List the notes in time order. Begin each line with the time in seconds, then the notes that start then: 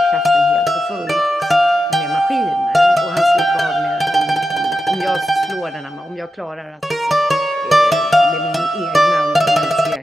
Already playing: F5
0.25 F5
0.67 E5
1.09 D5
1.42 G5
1.50 F5
1.93 G5
2.75 F5
2.97 E5
3.17 F5
3.38 G5
3.59 F5
4.00 G5
4.07 G5
4.14 G5
4.21 G5
4.29 G5
4.36 G5
4.42 G5
4.50 G5
4.56 G5
4.64 G5
4.72 G5
4.79 G5
4.87 G5
4.93 G5
5.00 G5
5.07 G5
5.15 G5
5.22 G5
5.28 G5
5.36 G5
5.43 G5
5.50 G5
6.83 C#5
6.90 A#4
7.11 D5
7.30 C#5
7.71 D5
7.92 E5
8.12 F5
8.54 E5
8.95 D5
9.35 F5
9.40 E5
9.47 F5
9.56 E5
9.63 E5
9.71 E5
9.78 E5
9.85 E5
9.92 E5